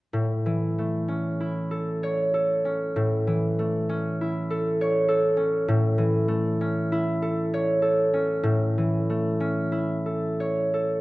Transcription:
0.13 2.95 A2 medium
0.46 3.26 E3 soft
0.78 3.58 A3 soft
1.08 2.64 C#4 soft
1.40 4.20 E4 soft
1.71 2.33 A4 soft
2.03 4.80 C#5 medium
2.34 4.49 A4 soft
2.65 3.88 C#4 soft
2.96 5.67 A2 medium
3.27 5.71 E3 soft
3.59 6.27 A3 soft
3.89 5.36 C#4 medium
4.21 6.91 E4 soft
4.50 5.07 A4 soft
4.81 7.53 C#5 medium
5.08 7.21 A4 medium
5.37 6.60 C#4 soft
5.68 8.42 A2 medium
5.98 8.76 E3 medium
6.28 9.08 A3 medium
6.61 8.12 C#4 medium
6.92 9.71 E4 medium
7.22 7.81 A4 medium
7.54 10.39 C#5 medium
7.82 10.05 A4 medium
8.14 9.39 C#4 soft
8.43 11.01 A2 medium
8.78 11.01 E3 soft
9.10 11.01 A3 soft
9.40 11.01 C#4 medium
9.72 11.01 E4 soft
10.06 10.73 A4 soft
10.40 11.01 C#5 soft
10.74 11.01 A4 soft

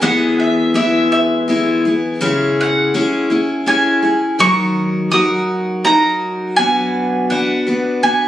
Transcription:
0.01 2.20 E3 medium
0.01 0.74 G#3 medium
0.01 0.74 B3 medium
0.01 0.76 E4 medium
0.01 0.76 G#4 loud
0.01 0.39 F#5 loud
0.40 0.73 E5 medium
0.74 1.47 G#3 medium
0.74 1.48 B3 medium
0.74 1.48 E4 medium
0.74 1.49 G#4 medium
0.74 1.11 E5 medium
1.12 1.81 E5 medium
1.48 1.84 G#3 medium
1.48 1.85 B3 medium
1.48 1.85 E4 medium
1.48 1.84 G#4 medium
1.85 2.21 B3 soft
1.85 2.21 E4 soft
1.85 2.21 G#4 soft
2.21 2.94 C#3 medium
2.21 2.93 G#3 medium
2.21 2.93 C#4 medium
2.21 2.94 E4 medium
2.21 2.94 G#4 medium
2.61 3.67 F#5 medium
2.94 3.30 G#3 medium
2.94 3.31 C#4 medium
2.94 3.30 E4 medium
2.94 3.29 G#4 medium
3.30 3.66 C#4 soft
3.30 3.67 E4 soft
3.30 3.66 G#4 medium
3.66 4.03 G#3 medium
3.66 4.03 C#4 medium
3.66 4.02 E4 medium
3.66 4.01 G#4 medium
3.66 4.36 G#5 medium
4.02 4.39 C#4 soft
4.02 4.39 E4 soft
4.02 4.39 G#4 soft
4.39 5.12 D#3 medium
4.39 5.11 F#3 medium
4.39 5.11 D#4 medium
4.39 5.13 F#4 medium
4.39 5.12 A#4 medium
4.39 5.11 C#6 loud
5.11 5.83 F#3 medium
5.11 5.84 D#4 medium
5.11 5.85 F#4 medium
5.11 5.86 A#4 medium
5.11 5.84 D#6 loud
5.84 6.57 F#3 medium
5.84 6.58 D#4 medium
5.84 6.57 F#4 medium
5.84 6.58 A#4 medium
5.84 6.56 A#5 loud
6.56 7.31 B2 medium
6.56 7.31 F#3 medium
6.56 7.30 B3 medium
6.56 7.29 D4 medium
6.56 7.30 F#4 medium
6.56 7.31 B4 medium
6.56 7.26 G#5 loud
7.30 7.67 B3 medium
7.30 7.67 D4 medium
7.30 7.66 F#4 medium
7.30 7.65 B4 medium
7.30 8.03 F#5 medium
7.67 8.02 B3 soft
7.67 8.02 D4 soft
7.67 8.03 F#4 soft
7.67 8.03 B4 medium
8.03 8.27 B3 medium
8.03 8.27 D4 medium
8.03 8.27 F#4 medium
8.03 8.27 B4 medium
8.03 8.27 G#5 medium

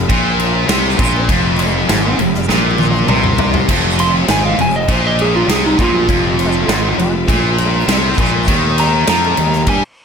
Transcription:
0.10 0.66 A#1 medium
0.10 0.68 A#2 medium
0.10 kick medium
0.10 crash medium
0.40 crash medium
0.68 0.97 C2 medium
0.68 0.97 C3 loud
0.68 snare loud
0.68 crash medium
0.98 1.27 A#1 medium
0.98 1.28 A#2 loud
0.98 kick loud
0.98 crash medium
1.28 1.85 F1 loud
1.28 1.88 F2 loud
1.28 kick loud
1.28 crash medium
1.59 crash medium
1.88 2.17 G#1 loud
1.88 2.18 G#2 loud
1.88 snare loud
1.88 crash medium
2.19 2.47 F1 medium
2.19 2.43 F2 medium
2.19 crash medium
2.34 snare soft
2.49 3.05 A#1 loud
2.49 3.08 A#2 medium
2.49 snare medium
2.78 high tom medium
3.08 3.65 C2 medium
3.08 3.68 C3 loud
3.08 mid tom medium
3.24 mid tom medium
3.38 floor tom loud
3.54 floor tom medium
3.69 4.25 F1 medium
3.69 4.28 F2 loud
3.69 kick medium
3.69 crash loud
3.69 crash medium
3.99 4.14 C6 medium
3.99 crash medium
4.28 4.57 G#1 medium
4.28 4.58 G#2 medium
4.28 4.44 G#5 loud
4.28 snare loud
4.28 crash medium
4.46 4.60 F5 medium
4.58 4.87 F1 medium
4.58 4.83 F2 medium
4.58 4.75 G#5 medium
4.58 crash medium
4.76 4.91 D#5 medium
4.88 5.45 A#1 loud
4.88 5.48 A#2 loud
4.88 5.07 C5 medium
4.88 kick loud
4.88 crash medium
5.07 5.20 D#5 medium
5.19 5.35 G#4 medium
5.19 crash medium
5.36 5.49 F4 medium
5.48 5.76 C2 medium
5.48 5.78 C3 medium
5.48 5.64 G#4 medium
5.48 snare loud
5.48 crash medium
5.66 5.80 D#4 medium
5.79 6.07 A#1 loud
5.79 6.08 A#2 medium
5.79 7.56 F4 medium
5.79 kick loud
5.79 crash medium
6.08 6.65 F1 medium
6.08 6.67 F2 loud
6.08 kick loud
6.08 crash medium
6.39 crash medium
6.68 6.96 G#1 loud
6.68 6.97 G#2 loud
6.68 snare loud
6.68 crash medium
6.98 7.26 F1 medium
6.98 7.22 F2 medium
6.98 crash medium
7.28 7.84 A#1 loud
7.28 7.87 A#2 loud
7.28 kick loud
7.28 crash medium
7.58 crash medium
7.87 8.16 C2 loud
7.87 8.17 C3 loud
7.87 snare loud
7.87 crash medium
8.18 8.46 A#1 loud
8.18 8.47 A#2 loud
8.18 kick loud
8.18 crash medium
8.48 9.04 D#2 medium
8.48 9.07 D#3 loud
8.48 kick medium
8.48 crash medium
8.78 9.08 A#5 loud
8.78 crash medium
9.07 9.36 F2 medium
9.07 9.37 F3 loud
9.07 9.66 A#5 loud
9.07 snare loud
9.07 crash medium
9.37 9.66 D#2 medium
9.37 9.61 D#3 medium
9.37 crash medium
9.52 snare soft
9.67 9.85 G2 medium
9.67 9.85 G3 medium
9.67 9.83 G#5 medium
9.67 kick loud
9.67 crash medium

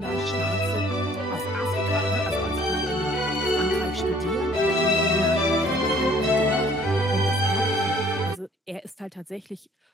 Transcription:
0.02 2.27 G2 medium
0.02 0.17 B3 medium
0.02 0.57 G4 medium
0.02 0.16 B4 medium
0.02 0.86 E5 medium
0.02 0.85 E6 loud
0.17 0.32 D4 medium
0.17 0.32 D5 medium
0.32 0.46 B3 medium
0.32 0.46 B4 medium
0.46 0.61 D4 medium
0.46 0.61 D5 medium
0.60 0.74 B3 medium
0.60 0.68 E4 medium
0.60 0.74 B4 medium
0.75 0.89 D4 medium
0.75 0.89 D5 medium
0.90 1.04 B3 medium
0.90 1.18 F#4 medium
0.90 1.04 B4 medium
0.90 1.17 D5 medium
0.90 1.18 D6 medium
1.04 1.18 D4 medium
1.04 1.18 D5 medium
1.18 1.31 B3 medium
1.18 1.26 G4 medium
1.18 1.31 B4 medium
1.18 1.75 B4 medium
1.18 1.74 B5 medium
1.32 1.47 D4 medium
1.32 1.47 D5 medium
1.47 1.61 B3 medium
1.47 1.74 A4 medium
1.47 1.61 B4 medium
1.61 1.75 D4 medium
1.61 1.75 D5 medium
1.75 1.88 B3 medium
1.75 2.30 G4 medium
1.75 1.88 B4 medium
1.75 2.31 E5 medium
1.75 2.31 E6 loud
1.89 2.03 D4 medium
1.89 2.03 D5 medium
2.03 2.17 B3 medium
2.03 2.17 B4 medium
2.18 2.32 D4 medium
2.18 2.31 D5 medium
2.31 4.50 D2 medium
2.31 2.86 F#4 medium
2.31 2.44 F#4 medium
2.31 2.44 A4 medium
2.31 2.40 D5 medium
2.31 2.59 D6 medium
2.46 2.59 D4 medium
2.46 2.58 F#4 medium
2.57 2.72 F#4 medium
2.57 2.73 A4 medium
2.57 2.87 G5 medium
2.57 2.86 G6 loud
2.73 2.87 D4 medium
2.73 2.86 F#4 medium
2.86 3.00 F#4 medium
2.86 3.14 A4 medium
2.86 3.00 A4 medium
2.86 4.27 F#5 medium
2.86 4.26 F#6 loud
3.01 3.14 D4 medium
3.01 3.14 F#4 medium
3.14 3.27 F#4 medium
3.14 3.29 A4 medium
3.14 3.42 B4 medium
3.28 3.42 D4 medium
3.28 3.41 F#4 medium
3.41 3.54 F#4 medium
3.41 3.70 A4 medium
3.41 3.55 A4 medium
3.56 3.70 D4 medium
3.56 3.68 F#4 medium
3.69 3.82 F#4 medium
3.69 3.77 G4 medium
3.69 3.84 A4 medium
3.83 3.98 D4 medium
3.83 3.96 F#4 medium
3.98 4.11 F#4 medium
3.98 4.06 F#4 medium
3.98 4.11 A4 medium
4.12 4.26 D4 medium
4.12 4.25 F#4 medium
4.25 4.39 F#4 medium
4.25 4.53 A4 medium
4.25 4.41 A4 medium
4.40 4.54 D4 medium
4.40 4.54 F#4 medium
4.54 5.66 E2 medium
4.54 4.67 G3 medium
4.54 5.09 G4 loud
4.54 4.67 G4 medium
4.54 5.34 E5 loud
4.54 5.34 E6 loud
4.68 4.82 B3 medium
4.68 4.82 E4 medium
4.82 4.96 G3 medium
4.82 4.96 G4 medium
4.96 5.10 B3 medium
4.96 5.10 E4 medium
5.09 5.23 G3 medium
5.09 5.17 F#4 medium
5.09 5.23 G4 medium
5.23 5.38 B3 medium
5.23 5.38 E4 medium
5.37 5.52 G3 medium
5.37 5.65 E4 medium
5.37 5.52 G4 medium
5.37 5.66 D5 medium
5.37 5.66 D6 loud
5.52 5.66 B3 medium
5.52 5.66 E4 medium
5.65 6.83 D2 medium
5.65 5.79 C4 medium
5.65 5.79 F#4 medium
5.65 6.23 F#4 loud
5.65 6.24 C5 loud
5.65 6.22 C6 loud
5.81 5.95 D4 medium
5.81 5.95 A4 medium
5.95 6.09 C4 medium
5.95 6.09 F#4 medium
6.10 6.24 D4 medium
6.10 6.24 A4 medium
6.22 6.37 C4 medium
6.22 6.38 F#4 medium
6.22 6.81 A4 medium
6.22 6.52 E5 loud
6.22 6.30 E6 loud
6.39 6.54 D4 medium
6.39 6.54 A4 medium
6.52 6.68 C4 medium
6.52 6.68 F#4 medium
6.52 6.82 F#5 medium
6.52 6.60 F#6 medium
6.68 6.83 D4 medium
6.68 6.83 A4 medium
6.81 8.37 G2 medium
6.81 6.97 D4 medium
6.81 6.97 G4 medium
6.81 7.36 B4 medium
6.81 8.37 G5 medium
6.81 8.37 G6 loud
6.98 7.13 B3 medium
6.98 7.13 B4 medium
7.13 7.28 D4 medium
7.13 7.28 G4 medium
7.29 7.43 B3 medium
7.29 7.43 B4 medium
7.41 7.57 D4 medium
7.41 7.57 G4 medium
7.41 8.27 A4 medium
7.58 7.72 B3 medium
7.58 7.73 B4 medium
7.73 7.87 D4 medium
7.73 7.87 G4 medium
7.88 8.02 B3 medium
7.88 8.02 B4 medium
8.02 8.16 D4 medium
8.02 8.15 G4 medium
8.17 8.32 B3 medium
8.17 8.32 B4 medium
8.31 8.37 D4 medium
8.31 8.37 G4 medium

